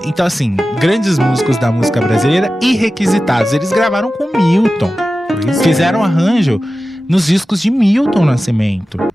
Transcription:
Already playing: hollow-body jazz guitar B4
0.59 hollow-body jazz guitar G#4
0.77 hollow-body jazz guitar E4
1.18 upright piano E3 G#3 B3 D4 F#4, hollow-body jazz guitar F#4
1.38 hollow-body jazz guitar G#4
1.51 hollow-body jazz guitar E4
1.80 upright piano D#3 F#3 A#3 C#4 F#4, hollow-body jazz guitar D4
2.01 hollow-body jazz guitar F#4
2.11 upright piano D#3 F#3 A#3 C#4 F#4, hollow-body jazz guitar F#4
3.05 upright piano D#3 F#3 A#3 C#4 G#4
3.41 hollow-body jazz guitar C#5
3.72 hollow-body jazz guitar C5
4.35 hollow-body jazz guitar A#4
4.65 hollow-body jazz guitar G#4
4.84 hollow-body jazz guitar F#4
4.98 hollow-body jazz guitar F4
5.30 hollow-body jazz guitar D#4
5.48 hollow-body jazz guitar C#4
5.55 upright piano D#3 G#3 A#3 C4 F#4
5.60 hollow-body jazz guitar C4
8.05 upright piano D#3 G#3 A#3 C#4 F4
8.99 upright piano D#3 G#3 A#3 C#4 F4

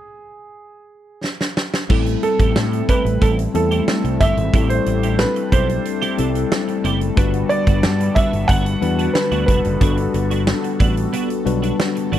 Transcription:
Already playing: grand piano G#4
1.24 snare
1.41 snare
1.57 snare
1.74 snare
1.89 fretless electric bass A1, tine electric piano G3 C4 E4 A4, analog synth pad G3 A3 C4 E4 A4, clean electric guitar C4 E4 G4, kick, crash
2.06 muted clean electric guitar stroke, closed hi-hat
2.23 grand piano A4, muted clean electric guitar stroke, closed hi-hat
2.40 fretless electric bass A1, clean electric guitar C4 E4 G4, kick, closed hi-hat
2.56 fretless electric bass A2, muted clean electric guitar stroke, snare
2.72 muted clean electric guitar stroke, closed hi-hat
2.89 clean electric guitar C4 E4 G4, grand piano B4, kick, closed hi-hat
3.05 fretless electric bass A1, muted clean electric guitar stroke, closed hi-hat
3.21 fretless electric bass A1, clean electric guitar C4 E4 G4, grand piano A4, kick, closed hi-hat
3.38 muted clean electric guitar stroke, closed hi-hat
3.54 fretless electric bass E2, tine electric piano G3 C4 E4 A4, grand piano A4, muted clean electric guitar stroke, closed hi-hat
3.71 clean electric guitar C4 E4 G4, closed hi-hat
3.88 snare
4.04 fretless electric bass C2, muted clean electric guitar stroke, closed hi-hat
4.20 fretless electric bass G1, clean electric guitar C4 E4 G4, grand piano E5, kick, closed hi-hat
4.37 fretless electric bass G#1, muted clean electric guitar stroke, closed hi-hat
4.53 fretless electric bass A1, tine electric piano G3 C4 E4 A4, clean electric guitar C4 E4 G4, analog synth pad D4, kick, closed hi-hat
4.69 grand piano C5, closed hi-hat
4.86 fretless electric bass A1, muted clean electric guitar stroke, closed hi-hat
5.03 clean electric guitar C4 E4 G4, closed hi-hat
5.19 grand piano B4, muted clean electric guitar stroke, snare
5.36 muted clean electric guitar stroke, closed hi-hat
5.52 fretless electric bass B1, clean electric guitar C4 E4 G4, grand piano C5, kick, closed hi-hat
5.69 muted clean electric guitar stroke, closed hi-hat
5.85 muted clean electric guitar stroke, closed hi-hat
6.02 clean electric guitar C4 E4 G4, closed hi-hat
6.18 fretless electric bass C2, tine electric piano G3 C4 E4 A4, clean electric guitar C4 E4 G4, closed hi-hat
6.35 muted clean electric guitar stroke, closed hi-hat
6.52 snare
6.68 muted clean electric guitar stroke, closed hi-hat
6.84 fretless electric bass F#1, clean electric guitar C4 E4 G4, closed hi-hat
7.01 muted clean electric guitar stroke, closed hi-hat
7.16 fretless electric bass G1, analog synth pad D3 B3 F#4, tine electric piano G3 D4 F#4 B4, clean electric guitar B3 D4 F#4, kick, closed hi-hat
7.34 muted clean electric guitar stroke, closed hi-hat
7.49 grand piano D5, muted clean electric guitar stroke, closed hi-hat
7.67 fretless electric bass G1, clean electric guitar B3 D4 F#4, kick, closed hi-hat
7.83 fretless electric bass G2, muted clean electric guitar stroke, snare
8.00 muted clean electric guitar stroke, closed hi-hat
8.15 clean electric guitar B3 D4 F#4, grand piano E5, kick, closed hi-hat
8.33 fretless electric bass G1, muted clean electric guitar stroke, closed hi-hat
8.48 fretless electric bass G1, clean electric guitar B3 D4 F#4, grand piano F#5, kick, closed hi-hat
8.66 muted clean electric guitar stroke, closed hi-hat
8.81 fretless electric bass E2, tine electric piano G3 D4 F#4 B4, muted clean electric guitar stroke, closed hi-hat
8.99 clean electric guitar B3 D4 F#4, closed hi-hat
9.13 grand piano B4, muted clean electric guitar stroke, snare
9.32 fretless electric bass D2, clean electric guitar B3 D4 F#4, closed hi-hat
9.46 fretless electric bass F1, clean electric guitar B3 D4 F#4, grand piano B4, kick, closed hi-hat
9.64 fretless electric bass F#1, muted clean electric guitar stroke, closed hi-hat
9.80 fretless electric bass G1, tine electric piano G3 D4 F#4 A4, clean electric guitar B3 D4 F#4, kick, closed hi-hat
9.97 muted clean electric guitar stroke, closed hi-hat
10.14 fretless electric bass G1, muted clean electric guitar stroke, closed hi-hat
10.31 clean electric guitar B3 D4 F#4, closed hi-hat
10.47 muted clean electric guitar stroke, snare
10.64 muted clean electric guitar stroke, closed hi-hat
10.80 fretless electric bass A1, clean electric guitar B3 D4 F#4, kick, closed hi-hat
10.97 muted clean electric guitar stroke, closed hi-hat
11.13 clean electric guitar B3 D4 F#4, closed hi-hat
11.30 muted clean electric guitar stroke, closed hi-hat
11.45 fretless electric bass B1, tine electric piano G3 D4 F#4 B4, muted clean electric guitar stroke, closed hi-hat
11.63 clean electric guitar B3 D4 F#4, closed hi-hat
11.80 snare
11.96 muted clean electric guitar stroke, closed hi-hat
12.12 fretless electric bass G#1, clean electric guitar B3 D4 F#4, closed hi-hat

